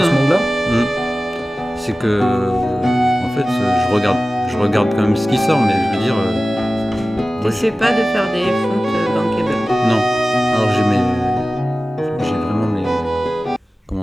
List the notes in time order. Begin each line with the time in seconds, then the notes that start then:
Already playing: E2 G#4 D5
0.14 D4
0.34 E2
0.77 G#4
0.97 E2
1.39 D4
1.57 E2
2.00 G#3
2.20 B2 F#4
2.62 D#4
2.83 B2 F#5
3.26 F#4
3.46 B2 D#5
3.90 D#4
4.09 B2
4.53 A3
4.72 A2 E3 G3 C#4 G4
5.14 C#4
5.28 F#5
5.32 A2 G5
5.76 G4
5.93 A2 E5
6.36 C#4
6.57 A2
6.97 G3
7.17 E2 G#4
7.61 D4
7.82 E2 D5
8.23 G#4
8.42 A2 G4 C#5
8.64 B4
8.84 C#4 C#5
9.06 A2 B4
9.46 G4 C#5
9.67 B2 F#4 D#5
10.11 D#4
10.33 B2
10.75 F#4
10.94 B2
11.37 D#4
11.56 C#3
11.98 D#3
12.19 E2 E3 G#3 D4 G#4
12.63 D4
12.84 E2 B4
13.04 B4
13.25 G#4
13.45 E2 G4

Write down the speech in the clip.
bien. ce monde-là. Hmm. C'est que, euh, en fait, je regarde, je regarde quand même ce qui sort, mais je veux dire. euh, moi, T'essaies pas de faire des fontes euh, bankable. Quoi. Non. Alors j'ai mes, j'ai vraiment mes, comment